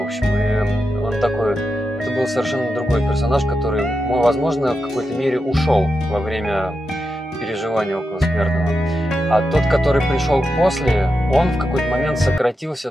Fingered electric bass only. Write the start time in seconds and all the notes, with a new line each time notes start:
Already playing: G#1
0.22 G#1
2.89 C#2
5.54 D#2
8.21 E2
9.55 B1
10.87 B1
12.20 F#1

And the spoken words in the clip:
общем. И он такой, это был совершенно другой персонаж, который, возможно, в какой-то мере ушел во время переживания около смертного. А тот, который пришел после, он в какой-то момент сократился